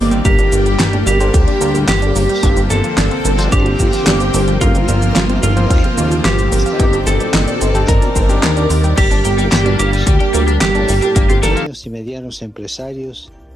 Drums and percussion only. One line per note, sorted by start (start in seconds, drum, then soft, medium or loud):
0.11 closed hi-hat soft
0.11 shaker soft
0.25 kick loud
0.25 closed hi-hat medium
0.25 shaker soft
0.39 closed hi-hat soft
0.39 shaker soft
0.52 closed hi-hat medium
0.52 shaker medium
0.66 closed hi-hat soft
0.66 shaker soft
0.80 snare loud
0.80 clap medium
0.80 closed hi-hat medium
0.80 shaker soft
0.93 closed hi-hat soft
1.07 closed hi-hat medium
1.07 shaker medium
1.21 closed hi-hat soft
1.21 shaker soft
1.34 kick loud
1.34 closed hi-hat medium
1.34 shaker soft
1.48 closed hi-hat soft
1.61 shaker medium
1.75 closed hi-hat soft
1.75 shaker soft
1.88 snare loud
1.88 clap medium
1.88 closed hi-hat medium
1.88 shaker soft
2.02 closed hi-hat soft
2.02 shaker soft
2.16 open hi-hat medium
2.16 shaker medium
2.29 closed hi-hat soft
2.29 shaker soft
2.43 kick loud
2.43 closed hi-hat medium
2.43 shaker soft
2.57 closed hi-hat soft
2.57 shaker soft
2.70 snare soft
2.70 closed hi-hat medium
2.70 shaker medium
2.84 closed hi-hat soft
2.84 shaker soft
2.98 snare loud
2.98 clap medium
2.98 closed hi-hat medium
2.98 shaker soft
3.11 closed hi-hat soft
3.25 closed hi-hat medium
3.25 shaker medium
3.39 closed hi-hat soft
3.39 shaker soft
3.52 kick loud
3.52 closed hi-hat medium
3.52 shaker soft
3.66 closed hi-hat soft
3.79 kick medium
3.79 shaker medium
3.93 closed hi-hat soft
3.93 shaker soft
4.07 snare loud
4.07 clap loud
4.07 closed hi-hat medium
4.07 shaker soft
4.20 closed hi-hat soft
4.20 shaker soft
4.34 open hi-hat medium
4.34 shaker medium
4.48 closed hi-hat soft
4.48 shaker soft
4.61 kick loud
4.61 closed hi-hat medium
4.61 shaker soft
4.75 closed hi-hat soft
4.75 shaker soft
4.89 closed hi-hat medium
4.89 shaker medium
5.02 closed hi-hat soft
5.02 shaker soft
5.16 snare loud
5.16 clap loud
5.16 closed hi-hat medium
5.16 shaker soft
5.29 closed hi-hat soft
5.43 closed hi-hat medium
5.43 shaker medium
5.57 closed hi-hat soft
5.57 shaker soft
5.70 kick loud
5.70 closed hi-hat medium
5.70 shaker soft
5.84 closed hi-hat soft
5.98 shaker medium
6.11 closed hi-hat soft
6.11 shaker soft
6.25 snare loud
6.25 clap loud
6.25 closed hi-hat medium
6.25 shaker soft
6.39 closed hi-hat soft
6.39 shaker soft
6.52 open hi-hat medium
6.52 shaker medium
6.66 closed hi-hat soft
6.66 shaker soft
6.79 kick loud
6.79 closed hi-hat medium
6.79 shaker soft
6.93 closed hi-hat soft
6.93 shaker soft
7.07 snare soft
7.07 closed hi-hat medium
7.07 shaker medium
7.20 closed hi-hat soft
7.20 shaker soft
7.34 snare loud
7.34 clap loud
7.34 closed hi-hat medium
7.34 shaker soft
7.48 closed hi-hat soft
7.48 shaker soft
7.61 closed hi-hat medium
7.61 shaker medium
7.75 closed hi-hat soft
7.75 shaker soft
7.89 kick loud
7.89 closed hi-hat loud
7.89 shaker soft
8.02 closed hi-hat soft
8.02 shaker soft
8.16 kick medium
8.16 shaker medium
8.30 closed hi-hat soft
8.30 shaker soft
8.43 snare loud
8.43 clap loud
8.43 closed hi-hat medium
8.43 shaker soft
8.57 closed hi-hat soft
8.57 shaker soft
8.70 open hi-hat medium
8.70 shaker medium
8.84 closed hi-hat soft
8.84 shaker soft
8.98 kick loud
8.98 closed hi-hat loud
8.98 crash medium
8.98 shaker soft
9.11 closed hi-hat soft
9.11 shaker soft
9.25 closed hi-hat medium
9.25 shaker medium
9.39 closed hi-hat soft
9.39 shaker soft
9.52 snare loud
9.52 clap loud
9.52 closed hi-hat loud
9.52 shaker soft
9.66 closed hi-hat soft
9.79 closed hi-hat medium
9.79 shaker medium
9.93 closed hi-hat soft
9.93 shaker soft
10.07 kick loud
10.07 closed hi-hat loud
10.07 shaker soft
10.20 closed hi-hat soft
10.34 shaker medium
10.48 closed hi-hat soft
10.48 shaker soft
10.61 snare loud
10.61 clap loud
10.61 closed hi-hat loud
10.61 shaker soft
10.75 closed hi-hat soft
10.75 shaker soft
10.89 open hi-hat medium
10.89 shaker medium
11.02 closed hi-hat soft
11.02 shaker soft
11.16 kick loud
11.16 closed hi-hat loud
11.16 shaker soft
11.30 closed hi-hat soft
11.30 shaker soft
11.43 snare soft
11.43 closed hi-hat medium
11.43 shaker medium
11.57 closed hi-hat soft
11.57 shaker soft